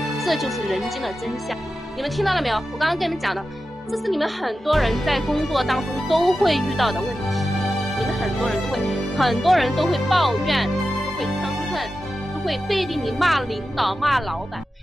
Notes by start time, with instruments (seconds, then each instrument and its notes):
Already playing: double bass section D2, grand piano D2, cello section D3, harp D3 D4 A4 A5, violin section A4 A5
0.01 harp A3, viola section B4
0.21 harp F#4
0.41 grand piano A3 F#4 A4
0.61 harp F#4
0.82 violin section F#4 F#5, harp F#5
1.03 harp A5
1.23 grand piano A3 F#4 A4, violin section E4 E5, harp A4, viola section A4
1.44 harp F#4
1.66 harp A3, viola section G4
1.87 harp D4
2.08 double bass section D2, grand piano D2, cello section D3, harp D3, violin section D4 D5, viola section F#4
2.32 harp A3
2.53 harp D4
2.76 harp F#4
2.97 grand piano A3 F#4 A4, harp A4, viola section A4
3.21 harp F#4
3.42 viola section B4, harp F#5
3.64 harp A5
3.86 grand piano A3 F#4 A4, harp A4, viola section A4
4.08 harp F#4
4.30 harp A3, viola section G4
4.51 harp D4
4.72 double bass section G1, timpani G2, grand piano G2, cello section G2, harp G2, viola section A3 A4, violin section G4 B4, violin B4, concert bass drum, crash
4.94 harp D3, viola section B3 G4
5.15 viola section A3 A4, harp G4
5.36 viola section B3 G4, harp A4, violin section B4 D5, violin D5
5.57 double bass section G1, cello section G2, viola section A3 A4, grand piano B3 G4 A4, violin section D5 F#5, violin F#5, harp B5
5.78 viola section B3 G4, violin section F#5 A5, violin A5
5.97 viola section A3 A4, violin section G5 B5, harp A5, violin B5
6.19 viola section B3 G4, harp D5
6.38 double bass section G1, cello section G2, viola section A3 A4, grand piano B3 G4 A4, harp A4, violin section D5 A5, violin A5
6.59 viola section B3 G4, harp G4
6.79 harp D3, viola section A3 A4
6.98 harp B2, viola section B3 G4
7.17 double bass section G1, grand piano G2, harp G2, cello section G2, viola section A3 A4, violin section D5 G5, violin G5
7.39 harp D3, viola section B3 G4
7.59 viola section A3 A4, harp G4
7.78 viola section B3 G4, harp A4
7.96 double bass section G1, cello section G2, grand piano B2 G4 A4, viola section A3 A4
8.17 viola section B3 G4
8.34 viola section A3 A4, violin section C5 E5, violin E5, harp A5
8.55 viola section B3 G4, harp B4
8.74 double bass section G1, cello section G2, viola section A3 A4, grand piano B3 G4 A4, harp A4, violin section B4 D5, violin D5
8.95 viola section B3 G4, harp G4
9.15 harp D3, viola section A3 A4
9.36 harp B3, viola section B3 G4
9.55 double bass section G1, harp G2, grand piano G2, cello section G2, viola section C4 C5, violin section G4 C5, violin C5
9.76 harp D3, viola section D4 D5
9.97 viola section C4 C5, harp G4
10.17 viola section D4 D5, harp C5
10.37 double bass section G1, cello section G2, viola section C4 C5, grand piano D4 G4 C5, harp D5
10.58 viola section D4 D5
10.78 viola section C4 C5, violin section A5 C6, violin C6, harp D6
10.97 viola section D4 D5, harp D5
11.18 double bass section G1, cello section G2, viola section C4 C5, grand piano D4 G4 C5, harp C5, violin section F#5 A5, violin A5
11.39 viola section D4 D5, harp G4
11.60 harp D3, viola section C4 C5
11.81 harp D4, viola section D4 D5
12.01 double bass section G1, harp G2, cello section G2, grand piano G2, viola section C4 C5, violin section D5 G5, violin G5
12.23 harp D3, viola section D4 D5
12.45 viola section C4 C5, harp G4
12.66 viola section D4 D5, harp C5
12.87 double bass section G1, cello section C3, viola section C4 C5, grand piano D4 G4 C5, harp D5
13.09 viola section D4 D5, harp G5
13.29 cello section B2, viola section C4 C5
13.50 viola section D4 D5, harp D5
13.70 double bass section G1, cello section A2, viola section C4 C5, grand piano D4 G4 C5, harp C5
13.91 viola section D4 D5, harp G4
14.13 cello section G2, harp D3, viola section C4 C5
14.34 viola section D4 D5, harp D4
14.55 double bass section A1, grand piano A2, harp A2, cello section A2, viola section C4 A4, violin section A4 C5, violin C5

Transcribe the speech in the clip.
这就是人间的真相。你们听到了没有？我刚刚跟你们讲的，这是你们很多人在工作当中都会遇到的问题。你们很多人都会，很多人都会抱怨，都会憎恨，都会背地里骂领导、骂老板。